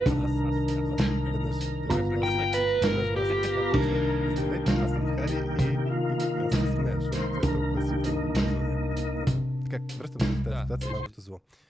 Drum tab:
CC |------------|x-----------|------------|
HH |x-xx-xx-xx-x|--xx-xx-xx-x|x-xx-xx-xx-x|
SD |---o-----o--|---o-----o-o|---o-----o--|
BD |o-----o-----|o-----o-----|o-----o-----|